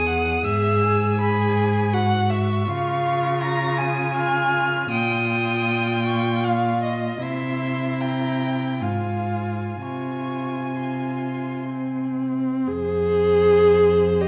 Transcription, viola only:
0.00 0.41 G#4 medium
0.45 1.19 G#4 medium
1.21 1.94 G#4 loud
1.92 2.66 F#4 medium
2.67 4.12 F4 loud
4.15 4.90 F4 medium
4.91 7.18 F4 medium
7.22 8.82 E4 medium
8.81 9.82 F4 medium
9.83 10.76 F4 medium
10.78 11.67 F4 medium
11.70 12.69 C4 medium
12.68 14.23 G#4 loud
14.21 14.28 G4 medium

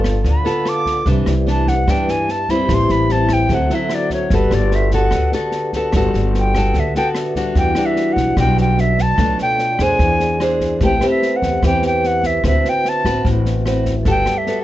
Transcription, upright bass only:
0.00 0.21 G1 medium
0.25 0.44 D2 medium
1.06 1.25 C2 loud
1.26 1.83 C2 medium
1.88 2.06 G2 medium
2.69 2.88 A1 loud
2.89 3.46 A1 medium
3.49 3.68 D2 loud
4.30 4.50 G1 loud
4.51 5.08 G1 loud
5.12 5.31 D2 medium
5.93 6.13 G1 loud
6.14 6.71 G1 loud
6.74 6.94 D2 medium
7.55 7.75 E2 medium
8.16 8.36 B1 medium
8.37 9.14 B1 loud
9.18 9.37 B1 loud
9.79 9.98 F2 medium
9.99 10.77 E2 loud
10.81 11.00 A1 loud
11.42 11.61 E2 medium
11.63 12.40 E2 loud
12.44 12.63 D2 loud
13.05 13.24 A1 medium
13.25 14.02 A1 loud
14.05 14.25 G1 loud

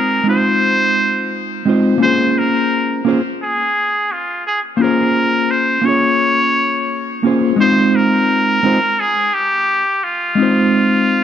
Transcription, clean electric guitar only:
0.00 0.22 G#3 medium
0.00 0.22 C4 medium
0.00 0.23 D#4 medium
0.00 0.24 F4 medium
0.00 0.25 C5 medium
0.24 1.61 G#3 medium
0.24 1.62 C4 medium
0.24 1.63 D#4 medium
0.29 1.64 F4 medium
0.29 1.65 C5 medium
1.65 1.97 G#3 medium
1.65 1.98 C4 medium
1.65 1.98 D#4 medium
1.65 1.99 F4 medium
1.65 1.99 C5 medium
1.98 3.01 A#3 medium
1.98 3.02 C#4 medium
1.98 3.03 F4 medium
2.04 3.04 G#4 medium
2.04 3.05 C5 loud
3.05 3.19 A#3 loud
3.05 3.20 C#4 medium
3.05 3.20 F4 medium
3.05 3.20 G#4 medium
3.05 3.21 C5 loud
4.77 5.80 A#3 medium
4.77 5.81 C#4 medium
4.77 5.82 F4 medium
4.82 5.82 G#4 medium
4.82 5.83 C5 medium
5.82 7.19 A#3 medium
5.82 7.20 C#4 medium
5.82 7.21 F4 medium
5.87 7.22 G#4 medium
5.87 7.23 C#5 medium
7.23 7.55 A#3 medium
7.23 7.56 C#4 medium
7.23 7.56 F4 medium
7.23 7.57 G#4 medium
7.23 7.57 C5 medium
7.56 8.59 G#3 medium
7.56 8.60 C4 medium
7.56 8.61 D#4 medium
7.62 8.62 F4 medium
7.62 8.63 C5 loud
8.63 8.77 G#3 loud
8.63 8.78 C4 medium
8.63 8.78 D#4 medium
8.63 8.79 F4 medium
8.63 8.79 C5 loud
10.35 11.23 G#3 medium
10.35 11.23 C4 medium
10.35 11.23 D#4 medium
10.41 11.23 F4 medium
10.41 11.23 C5 medium

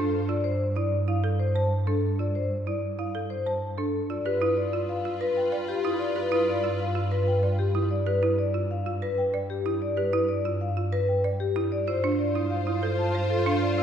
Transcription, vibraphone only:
0.00 0.18 A4 medium
0.28 0.49 D5 medium
0.44 0.65 C5 medium
0.76 0.97 D5 medium
1.08 1.29 F5 medium
1.39 1.60 C5 medium
1.55 1.76 A5 medium
1.87 2.08 A4 medium
2.20 2.40 D5 medium
2.35 2.56 C5 medium
2.67 2.88 D5 medium
2.99 3.19 F5 medium
3.30 3.51 C5 medium
3.46 3.67 A5 medium
3.78 3.99 A4 medium
4.10 4.30 D5 medium
4.25 4.46 B4 medium
4.57 4.78 D5 medium
4.89 5.10 F5 medium
5.21 5.42 B4 medium
5.37 5.57 G5 medium
5.68 5.89 G4 medium
5.99 6.21 D5 medium
6.16 6.37 B4 medium
6.48 6.69 D5 medium
6.80 7.00 F5 medium
7.11 7.32 B4 medium
7.27 7.48 G5 medium
7.59 7.80 G4 medium
7.91 8.11 D5 medium
8.07 8.27 B4 medium
8.39 8.59 D5 medium
8.71 8.91 F5 medium
9.03 9.23 B4 medium
9.18 9.38 G5 medium
9.50 9.70 G4 medium
9.82 10.02 D5 medium
9.97 10.18 B4 medium
10.29 10.49 D5 medium
10.61 10.81 F5 medium
10.92 11.13 B4 medium
11.09 11.29 G5 medium
11.40 11.61 G4 medium
11.72 11.92 D5 medium
11.87 12.08 C5 medium
12.19 12.40 D5 medium
12.50 12.71 F5 medium
12.82 13.03 C5 medium
12.99 13.19 A5 medium
13.30 13.51 A4 medium
13.62 13.82 D5 medium
13.77 13.82 C5 medium

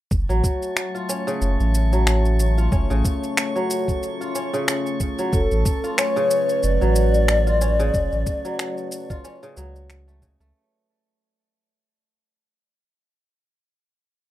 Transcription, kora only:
0.29 1.31 F#3 medium
0.95 1.99 F4 medium
1.09 2.72 C#4 medium
1.27 2.89 C#3 medium
1.93 2.94 F#3 medium
2.58 3.62 F4 medium
2.72 4.35 C#4 medium
2.90 4.52 C#3 loud
3.56 4.57 F#3 medium
4.21 5.25 F4 medium
4.35 5.98 C#4 medium
4.53 5.38 C#3 medium
5.19 5.38 F#3 medium
5.84 6.87 F4 medium
5.98 7.61 C#4 medium
6.16 7.78 C#3 medium
6.81 7.83 F#3 medium
7.47 8.51 F4 medium
7.61 9.24 C#4 medium
7.79 9.42 C#3 loud
8.45 9.46 F#3 medium
9.10 9.63 F4 medium
9.24 10.98 C#4 medium
9.43 10.21 C#3 loud
9.57 10.27 F#3 medium
10.08 10.40 A3 medium
10.22 10.60 C#3 medium
10.40 12.40 A3 loud

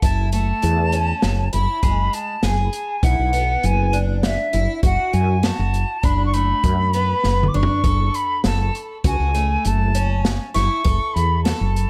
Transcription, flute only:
0.02 0.31 A5 medium
0.32 1.49 A5 medium
1.53 2.15 B5 medium
2.14 2.45 A5 medium
2.44 3.05 G#5 medium
3.04 3.67 F#5 medium
3.65 3.98 G#5 medium
4.25 4.80 E5 medium
4.85 5.15 F#5 medium
5.13 5.46 G#5 medium
5.45 6.06 A5 medium
6.05 6.25 B5 medium
6.26 6.35 C#6 medium
6.34 7.49 B5 medium
7.48 7.57 D6 medium
7.56 8.17 C#6 medium
8.15 8.45 B5 medium
8.45 8.76 A5 medium
9.07 9.68 G#5 medium
9.67 10.26 A5 medium
10.54 11.15 C#6 medium
11.14 11.43 B5 medium
11.44 11.90 A5 medium

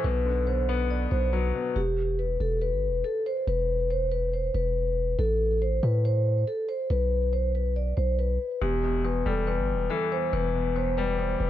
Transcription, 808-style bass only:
0.04 1.08 B1 loud
1.12 1.53 B1 loud
1.76 2.38 E1 loud
2.40 2.74 E1 loud
2.72 2.90 G1 loud
2.88 3.04 E1 loud
3.47 4.51 E1 loud
4.54 5.16 E1 loud
5.19 5.81 A1 loud
5.83 6.45 A2 loud
6.90 7.93 B1 loud
7.97 8.39 B1 loud
8.62 9.23 E1 loud
9.26 9.60 E1 loud
9.58 9.76 G1 loud
9.74 9.89 E1 loud
10.33 11.36 E1 loud
11.40 11.49 E1 loud

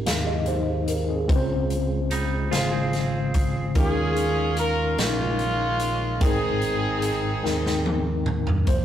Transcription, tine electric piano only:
0.00 1.31 G#2 medium
0.00 1.28 G#3 medium
0.00 1.09 C4 medium
0.00 0.48 D#4 medium
0.00 0.27 G4 medium
0.00 0.88 A#4 medium
0.06 0.26 G#4 soft
0.06 0.26 F5 medium
0.27 0.46 G4 medium
0.27 0.46 D#5 medium
0.48 0.87 D#4 medium
0.48 0.86 C5 medium
0.88 1.07 A#4 medium
1.09 1.27 C4 medium
1.09 1.48 G#4 medium
1.28 2.48 C#3 medium
1.28 2.28 G#3 medium
1.28 2.29 C4 medium
1.28 2.29 C#4 medium
1.28 2.29 F4 medium
1.28 1.36 B4 medium
1.36 2.32 C5 loud
2.51 3.52 C#3 medium
2.51 3.52 G#3 medium
2.51 3.52 F4 medium
2.51 3.51 C5 medium
2.51 3.52 F5 medium
3.75 4.94 D#3 medium
3.75 3.81 G3 medium
3.75 4.75 C#4 medium
3.75 4.75 D#4 medium
3.75 4.75 F4 medium
3.75 4.76 A#4 medium
3.81 4.78 G#3 medium
4.97 5.98 G#3 medium
4.97 5.98 C#4 medium
4.97 5.98 D#4 medium
4.97 5.98 F4 medium
4.97 5.99 A#4 medium
6.20 7.40 G#2 medium
6.20 7.21 G#3 medium
6.20 7.21 C4 medium
6.20 7.21 D#4 medium
6.20 7.21 A#4 medium
6.20 7.21 G5 medium
7.43 8.44 G#3 medium
7.43 8.44 C4 medium
7.43 8.44 D#4 medium
7.43 8.44 A#4 medium
7.43 8.44 G5 medium
8.67 8.85 C3 soft
8.67 8.85 F3 soft
8.67 8.85 A#3 medium
8.67 8.85 C5 medium

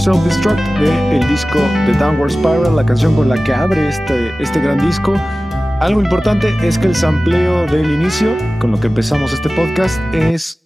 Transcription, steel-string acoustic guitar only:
0.00 0.46 G2 medium
0.13 0.31 E3 medium
0.13 0.31 G3 medium
0.13 0.31 C4 medium
0.13 0.29 E4 loud
0.30 0.49 C4 medium
0.30 0.48 E4 medium
0.49 1.17 G2 medium
0.85 1.19 G3 medium
0.85 1.20 B3 medium
0.85 1.20 D4 medium
0.85 1.20 G4 loud
1.22 1.89 D3 medium
1.57 1.91 G3 medium
1.57 1.91 B3 medium
1.57 1.92 D4 medium
1.57 1.92 G4 loud
1.93 2.27 D3 medium
2.29 2.63 D3 medium
2.29 2.63 A3 medium
2.29 2.63 D4 loud
2.29 2.63 F#4 medium
2.65 3.33 A2 medium
3.00 3.34 D3 medium
3.00 3.34 A3 medium
3.00 3.35 D4 medium
3.00 3.35 F#4 loud
3.37 4.04 G2 medium
3.71 4.06 G3 soft
3.71 4.06 B3 soft
3.71 4.06 D4 medium
3.71 4.07 G4 medium
4.08 4.76 D3 medium
4.44 4.78 G3 medium
4.44 4.78 B3 medium
4.44 4.79 D4 soft
4.44 4.79 G4 medium
4.80 5.14 G3 medium
5.15 5.50 G3 soft
5.15 5.50 C4 medium
5.15 5.51 E4 medium
5.51 5.86 C3 medium
5.87 6.22 B2 medium
6.24 6.92 A2 medium
6.59 6.77 E3 medium
6.59 6.77 A3 medium
6.59 6.77 C4 medium
6.59 6.76 E4 medium
6.78 6.96 C4 soft
6.78 6.95 E4 soft
6.96 7.30 B2 medium
7.32 7.66 C3 medium
7.68 8.02 D3 medium
8.03 8.21 D3 soft
8.03 8.21 A3 medium
8.03 8.21 D4 medium
8.03 8.19 F#4 medium
8.20 8.39 D4 soft
8.20 8.38 F#4 soft
8.39 9.08 A2 medium
8.75 9.09 D3 soft
8.75 9.10 A3 medium
8.75 9.10 D4 medium
8.75 9.11 F#4 medium
9.11 9.46 D3 medium
9.47 9.82 D3 medium
9.47 9.82 A3 medium
9.47 9.82 D4 medium
9.47 9.83 F#4 medium
9.84 10.31 A2 medium
10.20 10.31 D3 medium
10.20 10.31 A3 medium
10.20 10.31 D4 medium
10.20 10.31 F#4 medium

